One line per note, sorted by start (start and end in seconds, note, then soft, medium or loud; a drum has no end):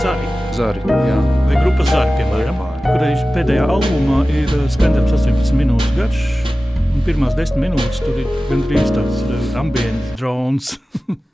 0.00 0.83 G1 medium
0.00 0.86 F3 soft
0.00 0.83 G3 soft
0.00 0.87 B3 soft
0.00 0.88 D#4 medium
0.00 0.85 A#4 medium
0.00 0.90 B4 medium
0.00 0.91 F5 medium
0.00 0.89 G5 medium
0.00 0.90 G#5 medium
0.84 2.80 C2 medium
0.84 2.83 G3 soft
0.84 2.83 A#3 soft
0.84 2.84 C4 soft
0.84 brush sweep soft
0.89 2.85 D#4 medium
0.89 2.83 G4 medium
0.89 1.90 A#4 medium
0.89 1.50 D#5 medium
1.55 1.88 F5 medium
1.85 2.88 G5 medium
1.85 brush sweep soft
1.85 snare soft
1.85 hi-hat pedal soft
1.91 2.83 A#4 medium
1.91 2.83 D#5 medium
2.83 4.11 B1 medium
2.83 4.44 F#5 medium
2.83 brush sweep soft
2.88 4.78 A4 medium
2.88 4.79 D#5 medium
3.44 4.78 F#3 soft
3.44 4.80 A3 soft
3.51 4.80 C#4 soft
3.55 4.81 D#4 soft
3.81 brush sweep soft
3.81 snare soft
3.81 hi-hat pedal medium
4.14 4.45 C#2 medium
4.47 4.78 B1 medium
4.47 snare soft
4.79 6.73 A#1 medium
4.79 8.72 G#3 soft
4.79 8.73 A#3 soft
4.79 8.73 C#4 soft
4.79 brush sweep soft
4.79 snare soft
4.83 8.74 D#4 medium
5.79 brush sweep soft
5.79 snare soft
5.79 hi-hat pedal medium
6.44 snare soft
6.76 8.72 F1 medium
6.76 brush sweep soft
7.27 7.58 D#5 soft
7.51 7.86 C#5 soft
7.77 8.23 C5 soft
7.77 brush sweep soft
7.77 snare soft
7.77 hi-hat pedal soft
8.01 8.44 A#4 soft
8.25 8.57 G#4 soft
8.50 8.86 F4 soft
8.74 10.15 A#1 medium
8.74 10.15 G#3 medium
8.74 10.15 A#3 soft
8.74 10.15 C#4 soft
8.74 10.15 D#4 medium
8.74 brush sweep soft
8.74 snare soft
9.75 brush sweep soft
9.75 snare soft
9.75 hi-hat pedal medium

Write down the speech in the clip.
Zari. Zari jā. Vai grupas Zari, piemēram, kurai pēdējā albumā ir skandarbs 18 minūtes garš, Un pirmās desmit minūtes tur ir gandrīz tāds uh, ambients, drons,